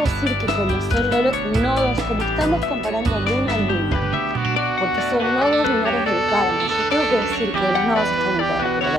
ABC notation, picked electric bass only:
X:1
M:7/8
L:1/8
Q:1/4=140
K:Bm
V:1 name="Picked electric bass" clef=bass
G,,,2 G,,,2 G,,, z2 | A,,,2 A,,,2 A,,, z2 | G,,,2 G,,,2 G,,, z2 | z6 z |
z6 z | z6 z |]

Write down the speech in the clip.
decir que como son nodos, como estamos comparando luna a luna, porque son nodos lunares del karma, yo tengo que decir que los nodos están en cuadratura de